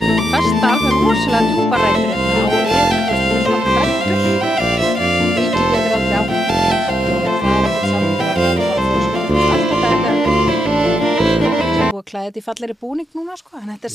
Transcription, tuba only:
Already playing: A1
0.25 E2
0.80 D2
1.19 A1
1.74 F1
2.14 C2
2.69 F1
3.09 C2
3.64 C2
4.05 G2
4.59 A#1
4.99 F2
5.53 F1
5.93 C2
6.48 F1
6.87 C2
7.42 C2
7.81 G2
8.35 F2
8.76 C2
9.30 D2
9.69 A1
10.25 D2
10.64 A1
11.19 A1
11.58 E2

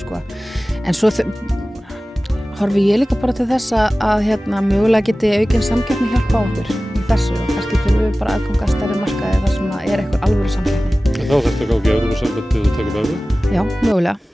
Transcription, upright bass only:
Already playing: F1
0.15 F#1
0.29 C2
0.55 B1
0.69 A#1
1.09 C2
1.49 D2
1.75 F2
1.89 E2
2.16 D#2
2.30 D2
2.69 C2
3.10 B1
3.36 A1
3.50 A1
3.77 G#1
3.90 G1
4.31 D2
4.70 C2
4.96 A1
5.10 A#1
5.36 C2
5.50 F1
5.90 G1
6.16 G#1
6.30 A1
6.70 E2
6.96 B1
7.09 A#1
7.49 D2
7.75 C2
7.89 A#1
8.28 G1
8.54 D#2
8.68 D2
9.07 C2
9.33 E2
9.47 D2
9.86 C2
10.13 G#1
10.26 G1
10.65 F1
10.92 G1
11.06 A1
11.45 B1
11.72 G1
11.85 F1
12.25 A1
12.51 C2
12.64 D2
13.04 E2
13.30 G#1
13.43 G1
13.82 E2

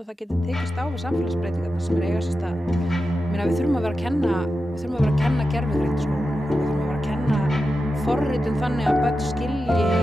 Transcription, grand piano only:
0.30 F2
1.10 C4 F4 A4
1.89 C4 F4 A4
2.67 F2
3.44 C4 F4 A4
4.22 C4 F4 A4
4.99 D2
5.74 D4 F#4 A4
6.50 D4 F#4 A4
7.27 D2
8.06 D4 F#4 A4
8.86 D4 F#4 A4 F#5
9.69 F2 F5

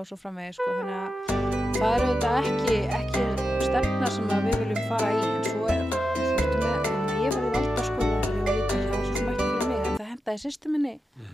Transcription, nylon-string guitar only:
1.28 B2 D3 G3 B3 G4
1.75 D3 G3 B3 G4
1.97 D3 G3 B3 G4
2.21 muted nylon-string guitar stroke
2.44 D3 G3 B3 G4
2.67 D3 G3 B3 G4
3.13 C3 D#3 G3 C4 G4
3.59 D#3 G3 C4 G4
3.83 D#3 G3 C4 G4
4.06 muted nylon-string guitar stroke
4.28 D#3 G3 C4 G4
4.52 D#3 G3 C4 G4
4.98 E3 A3 C4 E4
5.45 E3 A3 C4 E4
5.69 A3 C4 E4
5.92 muted nylon-string guitar stroke
6.15 A3 C4 E4
6.38 E3 E4
6.84 D3 A3 D4 F#4
7.31 D3 A3 D4 F#4
7.54 A3 D4 F#4
7.77 muted nylon-string guitar stroke
7.99 A3 D4 F#4
8.23 D3 A3 D4 F#4
8.69 B2 D3 G3 B3 G4
9.15 D3 G3 B3 G4
9.38 D3 G3 B3 G4
9.62 muted nylon-string guitar stroke
9.85 D3 G3 B3 G4

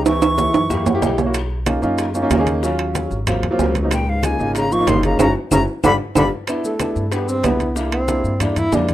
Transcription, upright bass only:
Already playing: C#2
0.54 F#2
1.02 B1
1.82 F#2
2.30 D#2
3.11 G#1
3.43 C2
3.59 C#2
4.39 G#1
4.87 F#1
5.19 F#1
5.51 F#1
5.84 G1
6.16 G1
6.96 G2
7.44 C2
8.24 G2
8.72 F2

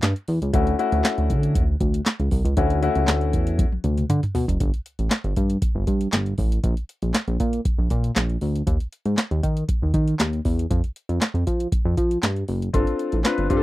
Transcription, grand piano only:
0.53 A3 C#4 E4 F#4
0.79 A3 C#4 E4 F#4
2.57 A3 C#4 E4 F#4
2.82 A3 C#4 E4 F#4
12.73 C4 D4 F4 A4
13.24 C4 D4 F4 B4
13.50 C4 D4 F4 G4
13.57 A4

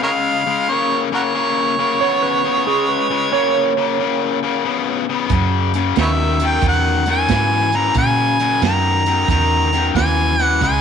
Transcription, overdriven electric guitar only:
0.02 C#3 G#3
0.47 C#3 G#3
0.69 C#3 A#3
1.12 C#3 A#3
1.35 C#3 A#3
1.79 C#3 A#3
2.00 C#3 B3
2.44 C#3 B3
2.67 C#3 G#3
3.10 C#3 G#3
3.32 C#3 A#3
3.77 C#3 A#3
3.99 C#3 A#3
4.43 C#3 A#3
4.65 C#3 B3
5.09 C#3 B3
5.31 F#2 C#3
5.75 F#2 C#3
5.98 F#2 D#3
6.41 F#2 D#3
6.64 F#2 D#3
7.07 F#2 D#3
7.30 F#2 E3
7.74 F#2 E3
7.96 F#2 C#3
8.40 F#2 C#3
8.62 F#2 D#3
9.07 F#2 D#3
9.30 F#2 D#3
9.73 F#2 D#3
9.96 F#2 E3
10.40 F#2 E3
10.62 C#3 G#3

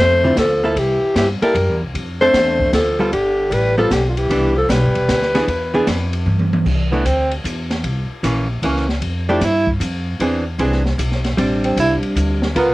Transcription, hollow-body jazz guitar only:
0.24 D3 F3 C4 E4
0.64 A#3 E4 A4
1.42 A#3 E4 A4
2.22 C4 D4 A4
2.99 G3 B3 F4 A4
3.78 G3 B3 F4 A4
4.30 E3 B3 D4
5.35 E3 B3 D4 G#4
5.74 E3 B3 D4 G#4
6.92 E3 A3 D4
8.23 E3 A#3 C#4
8.64 E3 A#3 C#4
9.29 F3 A3 E4 G4
10.21 E3 C4 D4 G#4
10.60 E3 C4 D4 G#4
11.37 G3 C4 D4
12.56 B3 F4 A#4

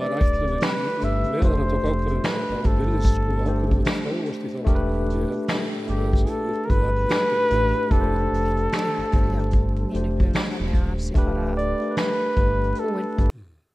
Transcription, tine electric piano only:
Already playing: A3 D4 G4 A4 B4
1.00 A3 D4 G4
1.04 B4
1.39 A3 D4 G4
1.43 B4
1.50 C5
2.63 A3 D4 G4
2.67 C5
3.44 A3 D4 G4
3.49 C5
4.65 A3 D4 G4
4.69 A#4
4.75 B4
5.87 A3 D4 G4
5.91 G#4
5.98 A4
7.50 A3 D4 G4
7.54 B4
7.90 A3 D4 G4
7.94 B4
8.01 C5
9.11 A3 D4 G4
9.15 C5
9.91 A3 D4 G4
9.96 C5
11.14 A3 D4 G4
11.18 B4
11.80 A3 D4 G4
11.85 A#4
11.91 B4
12.36 A3 D4 G4
12.40 B4
13.16 A3 D4 G4
13.21 B4

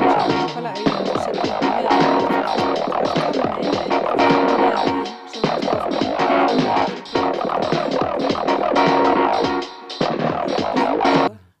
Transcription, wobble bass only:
0.01 G#1
0.87 D#1
1.05 D#1
1.44 G#1
2.01 D#1
2.30 G#1
2.58 D#1
2.87 D#1
3.34 D#1
3.73 D#1
4.30 D#1
4.58 G#1
5.44 D#1
5.62 D#1
6.01 G#1
7.15 D#1
7.44 D#1
7.91 D#1
8.30 D#1
8.86 D#1
9.15 G#1
10.01 D#1
10.20 D#1
10.58 G#1
11.15 D#1

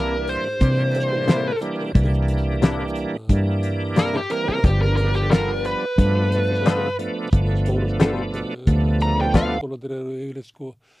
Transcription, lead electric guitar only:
Already playing: A#4
0.29 C5
3.99 A#4
4.17 G4
4.32 A#4
4.49 A#4
4.66 G4
4.82 A#4
4.97 A#4
5.16 G4
5.31 A#4
5.66 B4
9.02 A#5
9.21 G5
9.37 F5

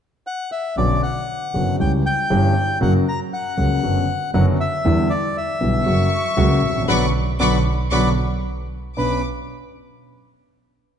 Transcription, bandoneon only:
0.27 F#5
0.52 E5
0.78 D5
1.03 F#5
1.80 G5
2.06 G5
2.82 F#5
3.09 A#5
3.33 F#5
4.34 F#5
4.60 E5
5.10 D5
5.37 E5
6.89 D5 F#5 B5
7.40 D5 F#5 B5
7.92 D5 F#5 B5
8.98 B4

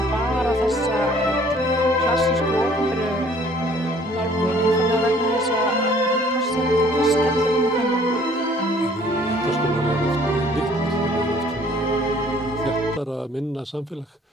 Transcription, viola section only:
Already playing: G4
0.31 A4
0.73 B4
0.96 C5
1.16 E5
1.38 D5
1.59 C5
2.41 G4
4.07 A4
5.30 B4
5.71 C5
6.52 A4
7.74 B4
8.15 E4
9.01 F4
10.27 G4
10.70 G#4
11.62 G#4
12.56 A4

